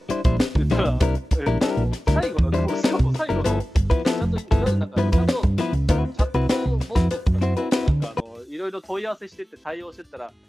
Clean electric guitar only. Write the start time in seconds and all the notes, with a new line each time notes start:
0.09 G3 D4 E4 C5
0.25 G3 D4 E4 C5
0.56 muted clean electric guitar stroke
0.71 G3 D4 E4 C5
1.01 G3 D4 E4 A#4
1.32 muted clean electric guitar stroke
1.47 G3 D4 E4 A#4
1.61 G3 D4 E4 A#4
1.92 muted clean electric guitar stroke
2.07 G3 D4 E4 A#4
2.23 muted clean electric guitar stroke
2.37 muted clean electric guitar stroke
2.53 G3 D4 E4 C5
2.68 G3 D4 E4 A#4
2.84 G3 D4 E4 A#4
3.14 muted clean electric guitar stroke
3.29 G3 D4 E4 A#4
3.44 F3 B3 E4 A4
3.75 muted clean electric guitar stroke
3.90 F3 B3 E4 B4
4.05 F3 B3 E4 A4
4.36 muted clean electric guitar stroke
4.51 F3 B3 E4 A4
4.67 muted clean electric guitar stroke
4.81 muted clean electric guitar stroke
4.97 F3 B3 E4 B4
5.12 F3 B3 E4 B4
5.44 muted clean electric guitar stroke
5.58 F3 B3 E4 B4
5.89 C4 E4 F#4 B4
6.05 muted clean electric guitar stroke
6.20 muted clean electric guitar stroke
6.35 C4 E4 F#4 B4
6.50 C4 E4 F#4 B4
6.81 muted clean electric guitar stroke
6.95 C4 E4 F#4 B4
7.11 muted clean electric guitar stroke
7.27 muted clean electric guitar stroke
7.41 C4 E4 F#4 C5
7.57 C4 E4 F#4 B4
7.72 C4 E4 F#4 B4
8.03 muted clean electric guitar stroke
8.17 B4